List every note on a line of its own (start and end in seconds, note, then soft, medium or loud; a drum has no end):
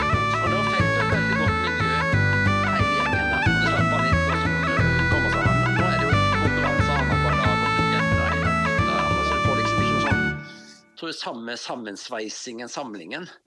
0.00 0.12 D3 medium
0.00 0.13 A3 medium
0.00 0.13 D4 medium
0.00 0.14 F#4 medium
0.00 0.10 D5 medium
0.07 0.14 E5 medium
0.07 bodhran soft
0.12 0.68 A1 loud
0.12 0.33 D3 medium
0.12 0.34 A3 medium
0.12 0.33 D4 medium
0.12 0.32 F#4 medium
0.12 0.35 D5 medium
0.12 bodhran medium
0.33 0.46 A3 soft
0.33 0.46 D4 medium
0.33 0.46 F#4 medium
0.33 0.47 E5 medium
0.33 bodhran medium
0.46 0.67 D3 medium
0.46 0.67 A3 medium
0.46 0.66 D4 medium
0.46 0.65 F#4 medium
0.46 0.80 D5 loud
0.46 bodhran medium
0.67 0.78 A3 soft
0.67 0.80 D4 medium
0.67 0.79 F#4 medium
0.67 bodhran medium
0.79 1.35 A1 loud
0.79 1.00 A2 medium
0.79 1.00 E3 medium
0.79 1.00 A3 medium
0.79 0.99 C#4 medium
0.79 0.98 A4 medium
0.79 1.01 C#5 loud
0.79 bodhran medium
0.99 1.11 A3 soft
0.99 1.12 C#4 soft
0.99 1.12 A4 soft
0.99 1.10 A4 medium
0.99 bodhran medium
1.06 bodhran soft
1.10 1.46 A2 medium
1.10 1.44 E3 medium
1.10 1.45 A3 medium
1.10 1.45 C#4 loud
1.10 1.46 A4 medium
1.10 1.14 C#5 medium
1.10 bodhran loud
1.14 1.35 B4 medium
1.32 1.48 C#5 medium
1.32 bodhran medium
1.39 bodhran soft
1.45 2.01 E2 loud
1.45 1.66 E3 medium
1.45 1.66 A3 medium
1.45 1.66 C#4 medium
1.45 1.65 A4 medium
1.45 1.67 A4 medium
1.45 bodhran medium
1.66 1.78 A3 soft
1.66 1.78 C#4 medium
1.66 1.78 A4 medium
1.66 1.80 B4 medium
1.66 bodhran medium
1.78 1.99 A2 medium
1.78 1.99 E3 medium
1.78 1.99 A3 medium
1.78 1.98 C#4 medium
1.78 1.97 A4 medium
1.78 2.01 A4 loud
1.78 bodhran medium
1.98 2.12 A3 soft
1.98 2.12 C#4 medium
1.98 2.12 A4 medium
1.98 2.14 C#5 medium
1.98 bodhran medium
2.12 2.67 G1 loud
2.12 2.33 G2 medium
2.12 2.33 D3 medium
2.12 2.32 G3 medium
2.12 2.32 B3 medium
2.12 2.31 D4 medium
2.12 2.31 G4 loud
2.12 2.47 B4 loud
2.12 bodhran medium
2.32 2.44 G3 soft
2.32 2.44 B3 soft
2.32 2.45 D4 medium
2.32 2.45 G4 soft
2.32 bodhran medium
2.39 bodhran soft
2.45 2.79 G2 medium
2.45 2.78 D3 medium
2.45 2.77 G3 medium
2.45 2.78 B3 medium
2.45 2.78 D4 loud
2.45 2.78 G4 loud
2.45 2.64 D5 loud
2.45 bodhran medium
2.64 2.68 F#5 loud
2.64 bodhran medium
2.68 2.79 E5 loud
2.73 bodhran soft
2.78 3.34 D2 medium
2.78 2.99 G3 medium
2.78 2.98 B3 medium
2.78 2.98 D4 medium
2.78 2.97 G4 medium
2.78 3.06 D5 loud
2.78 bodhran medium
2.98 3.11 G3 medium
2.98 3.11 B3 medium
2.98 3.11 D4 medium
2.98 3.12 G4 medium
2.98 bodhran medium
3.06 3.14 A5 medium
3.12 3.32 G2 medium
3.12 3.33 D3 medium
3.12 3.32 G3 medium
3.12 3.31 B3 medium
3.12 3.31 D4 medium
3.12 3.30 G4 medium
3.12 3.43 G5 loud
3.12 bodhran medium
3.32 3.45 G3 soft
3.32 3.45 B3 medium
3.32 3.45 D4 medium
3.32 3.45 G4 medium
3.32 bodhran medium
3.43 4.01 A1 loud
3.43 3.66 A2 medium
3.43 3.66 E3 medium
3.43 3.65 B3 medium
3.43 3.64 C#4 medium
3.43 3.63 E4 medium
3.43 3.67 F#5 loud
3.43 3.46 A5 loud
3.43 bodhran medium
3.65 3.78 B3 soft
3.65 3.78 C#4 soft
3.65 3.78 E4 medium
3.65 3.77 E5 loud
3.65 bodhran medium
3.72 bodhran soft
3.77 4.12 A2 medium
3.77 4.10 E3 medium
3.77 4.11 B3 medium
3.77 4.11 C#4 medium
3.77 4.12 E4 loud
3.77 4.13 E5 loud
3.77 3.80 F#5 loud
3.77 bodhran medium
3.99 bodhran medium
4.11 4.67 E2 loud
4.11 4.32 E3 medium
4.11 4.32 B3 medium
4.11 4.31 C#4 medium
4.11 4.30 E4 medium
4.11 4.30 C#5 loud
4.11 bodhran medium
4.30 4.44 B3 soft
4.30 4.44 C#4 soft
4.30 4.45 E4 medium
4.30 4.34 E5 medium
4.30 bodhran medium
4.34 4.46 A4 medium
4.45 4.65 A2 medium
4.45 4.66 E3 medium
4.45 4.65 B3 medium
4.45 4.65 C#4 medium
4.45 4.64 E4 medium
4.45 4.63 B4 medium
4.45 bodhran loud
4.63 4.78 B3 soft
4.63 4.79 C#4 medium
4.63 4.78 E4 medium
4.63 4.77 C#5 medium
4.63 4.67 E5 medium
4.77 5.34 E1 medium
4.77 4.99 E2 medium
4.77 4.99 B2 medium
4.77 4.99 E3 medium
4.77 4.98 G3 medium
4.77 4.98 E4 medium
4.77 4.97 G4 medium
4.77 5.34 B4 loud
4.77 4.80 E5 loud
4.77 bodhran medium
4.98 5.10 E3 soft
4.98 5.11 G3 soft
4.98 5.11 E4 soft
4.98 5.11 G4 medium
4.98 bodhran medium
5.05 bodhran soft
5.11 5.45 E2 medium
5.11 5.45 B2 medium
5.11 5.42 E3 medium
5.11 5.44 G3 medium
5.11 5.44 E4 medium
5.11 5.45 G4 medium
5.11 bodhran loud
5.33 5.42 E5 medium
5.33 bodhran medium
5.42 6.00 B1 medium
5.42 5.65 E3 medium
5.42 5.65 G3 medium
5.42 5.64 E4 medium
5.42 5.46 F#5 loud
5.42 bodhran medium
5.46 5.64 G4 medium
5.46 5.66 E5 loud
5.65 5.77 E3 soft
5.65 5.77 G3 medium
5.65 5.77 E4 medium
5.65 5.78 G4 medium
5.65 5.76 F#5 medium
5.65 bodhran medium
5.76 5.98 E2 medium
5.76 5.99 B2 medium
5.76 5.99 E3 medium
5.76 5.98 G3 medium
5.76 5.97 E4 medium
5.76 5.97 G4 medium
5.76 6.09 E5 loud
5.76 5.80 A5 loud
5.76 bodhran loud
5.98 6.11 E3 medium
5.98 6.10 G3 medium
5.98 6.12 E4 medium
5.98 6.11 G4 medium
5.98 bodhran medium
6.09 6.67 G1 loud
6.09 6.32 G2 medium
6.09 6.32 D3 medium
6.09 6.32 G3 medium
6.09 6.32 B3 medium
6.09 6.31 D4 medium
6.09 6.30 G4 medium
6.09 6.34 D5 loud
6.09 6.13 F#5 loud
6.09 bodhran loud
6.31 6.43 G3 soft
6.31 6.43 B3 soft
6.31 6.43 D4 soft
6.31 6.44 G4 medium
6.31 6.47 A4 medium
6.31 bodhran medium
6.39 bodhran soft
6.44 6.78 G2 medium
6.44 6.78 D3 medium
6.44 6.76 G3 medium
6.44 6.76 B3 loud
6.44 6.77 D4 medium
6.44 6.78 G4 medium
6.44 6.64 B4 loud
6.44 bodhran loud
6.64 6.80 C#5 medium
6.64 6.67 E5 medium
6.64 bodhran medium
6.73 bodhran soft
6.77 7.33 D2 loud
6.77 6.98 G3 medium
6.77 6.98 B3 medium
6.77 6.97 D4 medium
6.77 6.96 G4 medium
6.77 6.96 A4 loud
6.77 bodhran medium
6.96 7.10 G3 soft
6.96 7.10 B3 soft
6.96 7.11 D4 soft
6.96 7.11 G4 medium
6.96 7.00 C#5 medium
6.96 bodhran medium
7.00 7.12 B4 medium
7.10 7.31 G2 medium
7.10 7.32 D3 medium
7.10 7.32 G3 medium
7.10 7.31 B3 medium
7.10 7.31 D4 medium
7.10 7.30 G4 medium
7.10 7.29 A4 medium
7.10 bodhran medium
7.29 7.44 G3 soft
7.29 7.44 B3 medium
7.29 7.45 D4 medium
7.29 7.44 G4 medium
7.29 7.44 D5 medium
7.29 7.33 E5 medium
7.29 bodhran medium
7.44 8.00 A1 loud
7.44 7.65 A2 medium
7.44 7.65 E3 medium
7.44 7.65 A3 medium
7.44 7.64 C#4 loud
7.44 8.00 A4 loud
7.44 7.63 A4 medium
7.44 bodhran medium
7.64 7.76 A3 soft
7.64 7.77 C#4 medium
7.64 7.77 A4 medium
7.64 bodhran medium
7.73 bodhran soft
7.77 8.11 A2 medium
7.77 8.11 E3 medium
7.77 8.12 A3 loud
7.77 8.11 C#4 loud
7.77 8.13 A4 loud
7.77 bodhran medium
7.99 8.29 C#5 medium
7.99 bodhran medium
8.06 bodhran soft
8.11 8.66 E2 loud
8.11 8.32 E3 medium
8.11 8.32 A3 medium
8.11 8.31 C#4 medium
8.11 8.30 A4 medium
8.11 bodhran medium
8.29 8.44 C#4 medium
8.29 8.44 A4 medium
8.29 8.33 E5 medium
8.29 bodhran medium
8.33 8.44 A3 soft
8.33 8.43 C#5 medium
8.43 8.65 A2 medium
8.43 8.65 E3 medium
8.43 8.65 A3 medium
8.43 8.65 C#4 medium
8.43 8.64 A4 medium
8.43 8.66 E5 loud
8.43 8.46 F#5 loud
8.43 bodhran medium
8.65 8.77 A3 soft
8.65 8.78 C#4 medium
8.65 8.78 A4 medium
8.65 8.78 C#5 medium
8.65 bodhran medium
8.78 9.33 D2 loud
8.78 8.98 D3 medium
8.78 8.99 F#3 medium
8.78 8.99 A3 medium
8.78 8.98 D4 medium
8.78 8.97 E4 medium
8.78 10.07 D5 loud
8.78 bodhran medium
8.98 9.10 A3 soft
8.98 9.10 D4 soft
8.98 9.11 E4 medium
8.98 bodhran medium
9.05 bodhran soft
9.10 9.48 D3 medium
9.10 9.43 F#3 medium
9.10 9.44 A3 medium
9.10 9.44 D4 medium
9.10 9.45 E4 medium
9.10 bodhran medium
9.32 bodhran medium
9.38 bodhran soft
9.44 10.00 A1 medium
9.44 9.65 F#3 medium
9.44 9.64 A3 medium
9.44 9.64 D4 medium
9.44 9.63 E4 medium
9.44 bodhran medium
9.64 9.77 A3 soft
9.64 9.77 D4 medium
9.64 9.77 E4 medium
9.64 bodhran medium
9.77 9.98 D3 medium
9.77 9.98 F#3 medium
9.77 9.98 A3 medium
9.77 9.97 D4 loud
9.77 9.96 E4 medium
9.77 bodhran medium
9.98 10.09 A3 medium
9.98 10.10 D4 medium
9.98 10.11 E4 medium
10.07 10.26 D3 medium
10.07 10.27 F#3 medium
10.07 10.27 A3 medium
10.07 10.30 F#5 medium
10.07 10.11 A5 medium
10.11 10.30 D2 loud
10.11 10.28 D4 loud
10.11 10.28 E4 medium
10.11 bodhran medium